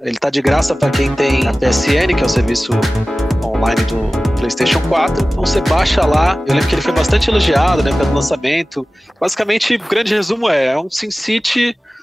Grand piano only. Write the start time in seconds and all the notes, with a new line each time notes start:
0.47 B3 C#4 E4 G#4
0.82 B3 C#4 E4 G#4
1.18 B3 C#4 E4 G#4
1.65 B3 C#4 E4 G#4
2.12 A3 C#4 E4 G#4
2.71 A3 C#4 E4 G#4
3.07 A3 C#4 E4 G#4
3.54 A3 C#4 E4 G#4
4.13 A3 C#4 E4 G#4
4.25 B3 C#4 E4 G#4
4.60 B3 C#4 E4 G#4
4.96 B3 C#4 E4 G#4
5.43 B3 C#4 E4 G#4
6.02 B3 C#4 E4 G#4
6.14 B3 C#4 E4 G#4
6.49 B3 C#4 E4 G#4
6.84 B3 C#4 E4 B4 B5
7.08 G#5
7.32 B3 C#4 E4 G#4 F#5
7.56 E5
7.79 E5
7.91 B3 C#4 E4 G#4
8.03 B3 C#4 E4 G#4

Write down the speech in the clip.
Ele tá de graça para quem tem a PSN, que é o serviço online do, do PlayStation 4. Então você baixa lá. Eu lembro que ele foi bastante elogiado na época do lançamento. Basicamente, o grande resumo é, é um SimCity